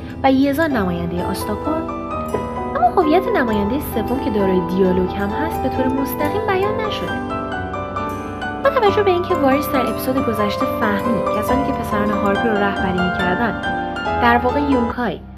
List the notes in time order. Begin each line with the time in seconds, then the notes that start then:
Already playing: E2 E3 A3 C4 A4
0.70 E2 G4 E5 G5
1.17 B3 E4 A4 A5
1.41 B4 B5
1.65 G3 B3 E4 E5 E6
1.88 D5 D6
2.11 D#2 D#5 D#6
2.33 B4 B5
2.56 B3 F#4 B4 F#5 B5
3.02 F#3 B3 F#4 C5 C6
3.26 B4 B5
3.48 E2 A4 A5
3.92 B3 E4 G4 G5
4.16 A4 A5
4.40 G3 B3 E4 B4 G5 B5
4.85 E2 A4 A5
5.07 G4 G5
5.30 B3 E4 A4 A5
5.52 G4 G5
5.75 G3 B3 E4 A4 A5
5.97 B4 B5
6.19 G2 B4 G5 B5
6.62 B3 D4 C5 C6
6.84 D5 D6
7.08 G3 B3 D4 G5 G6
7.30 E5 E6
7.52 F#2 F#5 F#6
7.73 D5 D6
7.96 A3 D4 D5 A5 D6
8.42 A3 D4 F#5 F#6
8.64 E5 E6
8.86 G2 D5 B5 D6
9.30 B3 D4 C5 C6
9.52 D5 D6
9.74 G3 B3 D4 E5 E6
10.17 G2 D5 D6
10.39 C5 C6
10.61 B3 D4 D5 D6
10.82 B4 B5
11.04 G3 B3 D4 C5 C6
11.26 D5 D6
11.48 D2 B4 F5 B5
11.91 B3 D4 C5 C6
12.13 D5 D6
12.35 F3 B3 D4 G5 G6
12.55 F5 F6
12.76 D2 G5 G6
12.98 F5 F6
13.19 B3 D4 A5 F6 A6
13.63 F3 B3 D4 G5 G6
13.96 F6
14.05 E2 G#4 E5 G#5
14.49 B3 D4 A4 A5
14.72 B4 B5